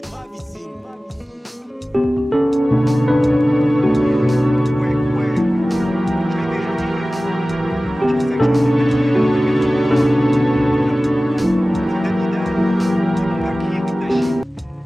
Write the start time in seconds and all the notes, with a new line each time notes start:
1.95 B3 G4
2.32 D3 B3 C#4 A4 C#5
2.71 B2 A3 D4
3.08 D4 B4
3.83 A3 F#4
4.23 B2 A3 D4
5.37 E3 F#3 A#3 E4 G4 A#4
8.02 B3 G4
8.40 B2 D3 A3 B3 C#4 D4 A4 C#5
9.15 A3 F#4
9.91 B2 A3 C#4 D4 A4
11.44 E3 F#3 A#3 E4 G4 A#4
12.58 F#3 A#3 E4
14.09 B3 G4